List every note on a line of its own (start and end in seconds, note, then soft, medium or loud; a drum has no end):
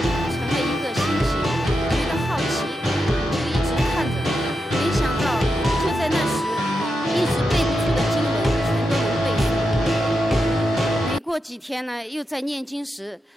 0.01 0.26 E1 loud
0.01 0.25 E2 loud
0.01 0.26 B2 loud
0.01 0.26 E3 loud
0.01 0.28 A5 loud
0.01 kick loud
0.01 snare loud
0.01 crash medium
0.06 3.75 E4 medium
0.06 3.75 G4 medium
0.06 3.76 B4 medium
0.26 0.50 E1 medium
0.26 0.46 E2 medium
0.26 0.46 B2 medium
0.26 0.97 G5 loud
0.48 0.73 D2 medium
0.48 0.72 D3 loud
0.48 0.73 A3 medium
0.48 0.74 D4 loud
0.48 snare loud
0.48 crash medium
0.73 muted overdriven electric guitar stroke medium
0.73 muted picked electric bass stroke soft
0.95 1.19 G1 medium
0.95 1.19 G2 medium
0.95 1.17 D3 loud
0.95 1.19 G3 loud
0.95 1.47 E5 medium
0.95 snare loud
0.95 crash medium
1.19 1.42 D2 loud
1.19 1.42 D3 medium
1.19 1.43 A3 medium
1.19 1.44 D4 loud
1.19 kick loud
1.42 1.67 E1 medium
1.42 1.62 E2 medium
1.42 1.62 B2 medium
1.42 1.67 A5 loud
1.42 snare loud
1.42 crash medium
1.65 1.89 E2 loud
1.65 1.89 E3 medium
1.65 1.89 B3 medium
1.65 1.90 E4 loud
1.65 1.88 G5 medium
1.65 kick loud
1.88 2.12 E1 medium
1.88 2.12 E2 medium
1.88 2.13 B2 loud
1.88 2.13 E3 medium
1.88 2.13 G5 loud
1.88 kick loud
1.88 snare loud
1.88 crash medium
2.12 2.36 E1 medium
2.12 2.33 E2 medium
2.12 2.33 B2 medium
2.12 2.37 A5 loud
2.36 2.59 D2 medium
2.36 2.60 D3 medium
2.36 2.61 A3 medium
2.36 2.61 D4 loud
2.36 3.51 G5 medium
2.36 snare loud
2.36 crash medium
2.61 muted picked electric bass stroke soft
2.61 muted overdriven electric guitar stroke medium
2.83 3.06 G1 medium
2.83 3.07 G2 loud
2.83 3.06 D3 loud
2.83 3.08 G3 loud
2.83 snare loud
2.83 crash medium
3.07 3.30 D3 loud
3.07 3.31 A3 medium
3.07 3.31 D4 loud
3.07 kick loud
3.32 3.53 E1 medium
3.32 3.50 E2 medium
3.32 3.51 B2 medium
3.32 snare loud
3.32 crash medium
3.54 3.76 E2 loud
3.54 3.77 E3 medium
3.54 3.78 B3 medium
3.54 3.78 E4 medium
3.54 kick loud
3.76 4.00 E1 loud
3.76 4.00 E2 loud
3.76 4.01 B2 loud
3.76 4.01 E3 medium
3.76 7.48 E4 medium
3.76 7.48 G4 medium
3.76 7.48 B4 medium
3.76 4.04 A5 loud
3.76 kick loud
3.76 snare loud
3.76 crash medium
4.01 4.23 E1 medium
4.01 4.20 E2 medium
4.01 4.20 B2 medium
4.01 4.76 G5 loud
4.24 4.46 D2 medium
4.24 4.47 D3 medium
4.24 4.48 A3 loud
4.24 4.48 D4 loud
4.24 snare loud
4.24 crash medium
4.48 muted picked electric bass stroke soft
4.48 muted overdriven electric guitar stroke medium
4.70 4.92 G1 medium
4.70 4.94 G2 medium
4.70 4.94 D3 loud
4.70 4.95 G3 loud
4.70 snare loud
4.70 crash medium
4.74 5.21 E5 medium
4.95 5.16 D2 loud
4.95 5.18 D3 loud
4.95 5.18 A3 loud
4.95 5.18 D4 loud
4.95 kick loud
5.17 5.39 E1 medium
5.17 5.36 E2 medium
5.17 5.37 B2 medium
5.17 5.43 A5 loud
5.17 snare loud
5.17 crash medium
5.40 5.63 E2 loud
5.40 5.63 E3 medium
5.40 5.64 B3 medium
5.40 5.65 E4 medium
5.40 5.63 G5 medium
5.40 kick loud
5.64 5.87 E1 loud
5.64 5.87 E2 medium
5.64 5.88 B2 loud
5.64 5.89 E3 loud
5.64 5.86 B5 loud
5.64 kick loud
5.64 snare loud
5.64 crash medium
5.88 6.10 E1 medium
5.88 6.07 E2 medium
5.88 6.07 B2 medium
5.88 6.09 A5 loud
6.11 6.33 D2 loud
6.11 6.34 D3 loud
6.11 6.34 A3 loud
6.11 6.35 D4 loud
6.11 6.88 B5 loud
6.11 snare loud
6.11 crash medium
6.35 muted overdriven electric guitar stroke medium
6.35 muted picked electric bass stroke soft
6.57 6.80 G2 medium
6.57 6.78 D3 medium
6.57 6.81 G3 loud
6.80 7.03 D3 medium
6.80 7.04 A3 medium
6.80 7.04 D4 loud
6.88 7.24 A5 loud
7.03 7.25 A2 medium
7.03 7.26 E3 loud
7.03 7.27 A3 loud
7.03 snare medium
7.16 high tom medium
7.26 7.49 B2 medium
7.26 7.50 F#3 medium
7.26 7.50 B3 loud
7.26 mid tom medium
7.39 floor tom loud
7.49 7.71 A1 loud
7.49 8.89 A2 loud
7.49 7.96 E3 medium
7.49 7.98 A3 medium
7.49 7.99 C#4 loud
7.49 11.19 E4 medium
7.49 11.19 A4 medium
7.49 11.19 C#5 medium
7.49 kick loud
7.49 snare loud
7.49 crash loud
7.54 8.01 E4 loud
7.75 7.95 A1 medium
7.87 kick medium
7.96 8.39 A1 medium
7.96 8.90 E3 medium
7.96 8.24 A3 medium
7.96 8.23 C#4 medium
7.96 snare loud
7.96 open hi-hat medium
8.01 8.20 E4 loud
8.20 8.92 C#4 medium
8.20 8.94 E4 medium
8.25 8.91 A3 medium
8.44 8.65 A1 medium
8.44 kick loud
8.44 snare loud
8.44 open hi-hat medium
8.69 8.89 A1 medium
8.89 9.12 A1 medium
8.89 9.34 A2 medium
8.89 9.37 E3 loud
8.89 9.17 A3 loud
8.89 snare loud
8.89 open hi-hat medium
8.94 9.15 C#4 medium
8.94 9.12 E4 loud
9.13 9.35 G1 medium
9.13 9.38 C#4 medium
9.13 9.39 E4 medium
9.18 9.36 A3 medium
9.35 9.58 A1 loud
9.35 10.06 A2 loud
9.35 9.81 E3 loud
9.35 9.82 A3 loud
9.35 9.83 C#4 loud
9.35 kick loud
9.35 snare loud
9.35 open hi-hat medium
9.40 9.86 E4 loud
9.61 9.81 A1 medium
9.73 kick medium
9.82 10.25 A1 loud
9.82 10.75 E3 medium
9.82 10.09 A3 medium
9.82 10.07 C#4 medium
9.86 10.05 E4 medium
9.86 snare loud
9.86 open hi-hat medium
10.06 10.76 C#4 medium
10.06 10.78 E4 medium
10.11 10.75 A3 medium
10.31 10.51 A1 loud
10.31 kick loud
10.31 snare loud
10.31 open hi-hat medium
10.54 10.74 A1 medium
10.74 10.97 A1 medium
10.74 11.19 A2 loud
10.74 11.19 E3 medium
10.74 11.02 A3 loud
10.74 11.00 C#4 loud
10.74 snare loud
10.74 open hi-hat medium
10.79 10.97 E4 loud
10.98 11.19 F#1 medium
10.98 11.19 C#4 medium
10.98 11.19 E4 medium
11.03 11.19 A3 medium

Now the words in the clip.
成了一个心形，觉得好奇，就一直看着。没想到就在那时，一直背不出的经文全都能背诵了。没过几天呢，又在念经时